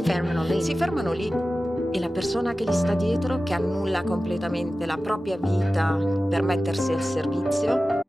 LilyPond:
\new Staff \with { instrumentName = "Felt piano" } { \time 6/8 \key d \dorian \tempo 4. = 44 << { r8 a'4 b'4. | d''2~ d''8 r8 | r8 b'4 c''8. d''16 e''16 f''16 | } \\ { e,8 e'8 g'8 b8 e'8 g'8 | f,8 d'8 a'8 a8 d'8 a'8 | g,8 d'8 g'8 c'8 d'8 g'8 | } >> }